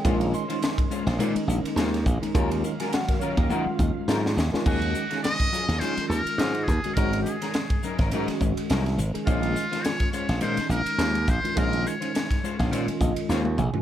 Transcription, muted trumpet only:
X:1
M:4/4
L:1/8
Q:"Swing 16ths" 1/4=104
K:Ebdor
V:1 name="Muted trumpet"
z8 | z8 | G2 e2 c B2 A | B A3 z4 |
F2 d d c B2 c | B d3 z4 |]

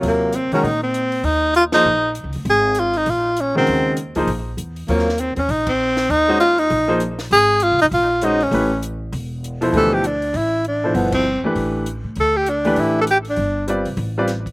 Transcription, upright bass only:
X:1
M:4/4
L:1/8
Q:"Swing" 1/4=198
K:Ebdor
V:1 name="Upright bass" clef=bass
E,,3 z B,,4 | E,,4 B,,,2- (3B,,, D,, =D,, | A,,,4 B,,,4 | E,,3 D,, B,,,2 _F,,2 |
E,,3 _F,, B,,,4 | E,,4 B,,,4 | A,,,2- (3A,,, C,, D,, B,,,4 | =A,,,4 =E,,,4 |
[K:Ddor] D,,4 A,,,4 | G,,,3 z A,,,3 A,, | D,,4 A,,,4 | G,,,3 ^C,, A,,,4 |]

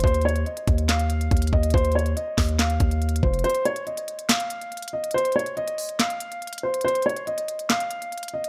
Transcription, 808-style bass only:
X:1
M:4/4
L:1/8
Q:1/4=141
K:Dblyd
V:1 name="808-style bass" clef=bass
E,,2 z E,,3 E,, E,, | E,,2 z E,,2 E,,2 F,,, | z8 | z8 |
z8 |]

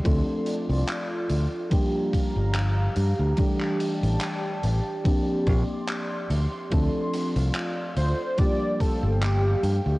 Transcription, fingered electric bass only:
X:1
M:4/4
L:1/16
Q:"Swing 16ths" 1/4=72
K:Dm
V:1 name="Fingered electric bass" clef=bass
D,, z2 C,, z2 D,, z4 G,,,2 z G,, D,, | z3 A,,, z2 A,,, z3 B,,, z3 D,, z | D,, z2 C,, z2 D,, z4 G,,,2 z G,, D,, |]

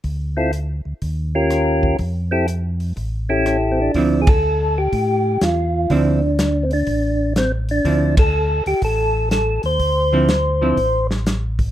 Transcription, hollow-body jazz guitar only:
X:1
M:4/4
L:1/8
Q:"Swing" 1/4=123
K:Dm
V:1 name="Hollow-body jazz guitar" clef=bass
z8 | z8 | [D,F,CE] z6 z | [D,F,CE] z6 z |
[D,F,CE] z6 z | z [D,F,CE] z [D,F,CE] z4 |]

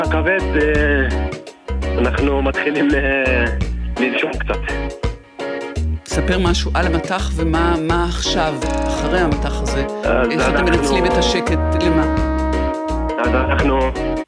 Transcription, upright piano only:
X:1
M:4/4
L:1/16
Q:"Swing 16ths" 1/4=84
K:Bbm
V:1 name="Upright piano"
z2 [EGBd] z3 [EGBd] z3 [EGBd] z3 [EGBd] z | z2 [FABd] z3 [FABd] z3 [FABd] z3 [FABd] z | z2 [EGBd] z3 [EGBd] z3 [EGBd] z3 [EGBd] z | z2 [FABd] z2 [Bd] [FABd] z3 [FABd] z3 [FABd] z |
z2 [EGBd] z2 [Bd] [EGBd] z3 [EGBd] z3 [EGBd] z |]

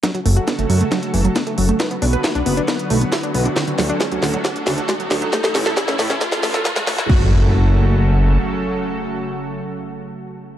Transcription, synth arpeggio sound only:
X:1
M:4/4
L:1/16
Q:1/4=136
K:F#m
V:1 name="Synth arpeggio sound"
F, F, A, F B, A, F, A, F, z E, F, B, A, F, A, | B, B, D B E D B, D B, z A, B, E D B, D | D, D, F, D G, F, D, F, D, z C, D, G, F, D, F, | A, A, C A C C A, C A, z A, A A, G, A, E |
F,2 z12 z2 | z16 |]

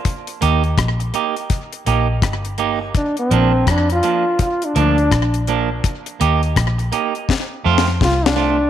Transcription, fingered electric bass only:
X:1
M:4/4
L:1/8
Q:"Swing 16ths" 1/4=83
K:Bb
V:1 name="Fingered electric bass" clef=bass
z E,, B,,, z2 B,,, G,,,2 | z B,,, F,, z2 D,, B,,,2 | z E,, B,,, z2 F,, C,,2 |]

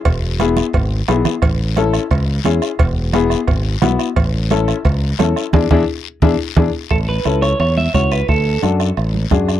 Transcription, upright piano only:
X:1
M:4/4
L:1/8
Q:1/4=175
K:A
V:1 name="Upright piano"
z2 [B,EG] z3 [B,EG] z | z2 [CEA] z3 [CEG] z | z2 [B,EG] z3 [B,EF] z | z2 [CEA] z3 [CEA] z |
[DEG] [DEG] z2 [DEG] z [DEG] z | z2 [CEA] z3 [CEF] z | z2 [DFA] z3 [DFG] z |]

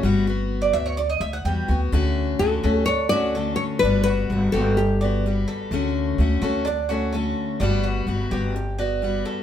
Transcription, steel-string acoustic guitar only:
X:1
M:4/4
L:1/8
Q:1/4=127
K:D
V:1 name="Steel-string acoustic guitar"
[G,B,F] [B,F]3 z2 [G,B,F] [B,F] | [D,A,CF]2 [D,A,CF] [A,CF] z [A,CF] [D,A,CF]2 | [G,B,F]2 [G,B,F] [B,F] z [B,F] [G,B,F]2 | [D,A,CF]2 [D,A,CF] [A,CF] z [A,CF] [D,A,CF]2 |
[G,B,F]2 [G,B,F] [B,F] z [B,F] [G,B,F]2 |]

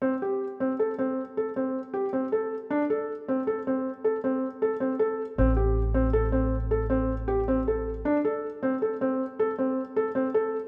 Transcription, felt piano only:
X:1
M:7/4
L:1/8
Q:1/4=157
K:Am
V:1 name="Felt piano"
C G2 C A C2 A C2 G C A2 | D A2 C A C2 A C2 A C A2 | C G2 C A C2 A C2 G C A2 | D A2 C A C2 A C2 A C A2 |]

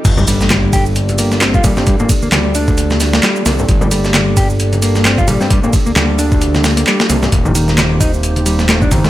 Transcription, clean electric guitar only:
X:1
M:4/4
L:1/16
Q:"Swing 16ths" 1/4=132
K:Gm
V:1 name="Clean electric guitar"
z G, G,4 G z3 B,2 C F G, C | G, B, z B, G,2 D4 z B, G,2 B, z | z G, G,4 G z3 B,2 C F G, C | G, B, z B, G,2 D4 z B, G,2 B, z |
z E, E,4 E z3 G,2 A, D E, A, |]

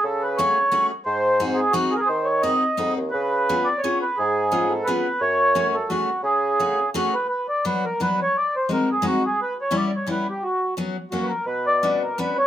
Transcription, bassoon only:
X:1
M:3/4
L:1/16
Q:"Swing" 1/4=174
K:F#m
V:1 name="Bassoon" clef=bass
C,12 | G,,12 | ^D,8 ^E,,2 ^D,,2 | C,8- C, z3 |
G,,12 | F,,12 | C,12 | [K:Bm] z12 |
z12 | z12 | z12 | B,,12 |]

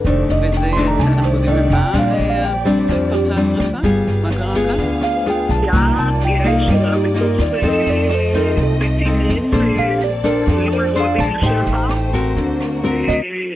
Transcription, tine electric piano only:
X:1
M:4/4
L:1/8
Q:1/4=127
K:Fmix
V:1 name="Tine electric piano"
c e (3g c' b [_a=a] c e g | (3f e f g d c G z2 | z4 z f g a | b a g f e G B d |
e d c B A z3 | z f d B A c f a | g4 z3 e |]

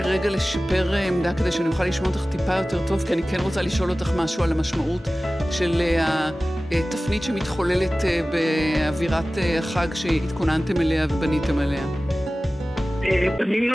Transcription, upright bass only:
X:1
M:4/4
L:1/16
Q:1/4=90
K:A
V:1 name="Upright bass" clef=bass
C,,2 z C,, C,,2 C,,3 z C,,2 C,,2 B,,,2 | C,,2 z C,, C,,2 C,,3 z C,,2 A,,,2 C,,2 | D,,2 z D,, D,,2 D,,3 z D,,2 B,,,2 C,,2 | D,,2 z D,, D,,2 D,,3 z D,,2 B,,,2 B,,,2 |
C,,2 z C,, C,,2 C,,3 z C,,2 A,,,2 B,,,2 |]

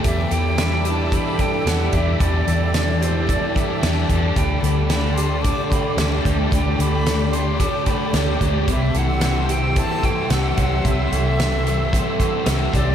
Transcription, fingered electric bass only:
X:1
M:4/4
L:1/8
Q:1/4=111
K:Em
V:1 name="Fingered electric bass" clef=bass
E,, E,,4 z E,, E,, | E,, E,,4 z E,, E,, | D,, D,,4 z D,, D,, | D,, D,,4 z D,, D,, |
C,, C,,4 z C,, C,, | C,, C,,4 z C,, C,, |]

